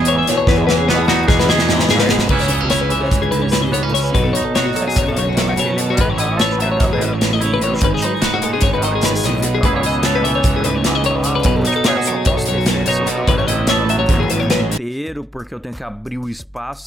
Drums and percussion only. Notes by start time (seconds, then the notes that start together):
0.05 closed hi-hat
0.27 snare, closed hi-hat
0.47 kick, snare
0.69 snare
0.89 snare
1.08 snare
1.28 kick, snare
1.40 snare
1.49 snare
1.58 snare
1.69 snare
1.79 snare
1.89 snare
1.99 snare
2.09 snare
2.19 snare
2.29 kick, crash
2.48 closed hi-hat
2.70 snare, closed hi-hat
2.90 closed hi-hat
3.11 kick, closed hi-hat
3.32 closed hi-hat
3.53 snare, closed hi-hat
3.74 closed hi-hat
3.95 closed hi-hat
4.15 kick, closed hi-hat
4.35 closed hi-hat
4.55 snare, closed hi-hat
4.76 closed hi-hat
4.96 kick, closed hi-hat
5.17 closed hi-hat
5.37 snare, closed hi-hat
5.57 closed hi-hat
5.78 closed hi-hat
5.97 kick, closed hi-hat
6.18 closed hi-hat
6.39 snare, closed hi-hat
6.60 closed hi-hat
6.80 kick, snare, closed hi-hat
7.01 closed hi-hat
7.21 snare, closed hi-hat
7.41 closed hi-hat
7.61 closed hi-hat
7.81 kick, closed hi-hat
8.02 closed hi-hat
8.22 snare, closed hi-hat
8.42 closed hi-hat
8.61 kick, snare, closed hi-hat
8.82 closed hi-hat
9.03 snare, closed hi-hat
9.24 snare, closed hi-hat
9.42 closed hi-hat
9.63 kick, closed hi-hat
9.83 closed hi-hat
10.03 snare, closed hi-hat
10.25 closed hi-hat
10.44 kick, closed hi-hat
10.64 closed hi-hat
10.84 snare, closed hi-hat
11.04 closed hi-hat
11.24 closed hi-hat
11.43 kick, closed hi-hat
11.65 closed hi-hat
11.84 snare, closed hi-hat
12.05 closed hi-hat
12.25 kick, closed hi-hat
12.45 closed hi-hat
12.66 snare, closed hi-hat
12.86 closed hi-hat
13.07 closed hi-hat
13.27 kick, closed hi-hat
13.48 closed hi-hat
13.67 snare, closed hi-hat
13.89 closed hi-hat
14.09 kick, closed hi-hat
14.30 closed hi-hat
14.50 snare, closed hi-hat
14.72 snare, closed hi-hat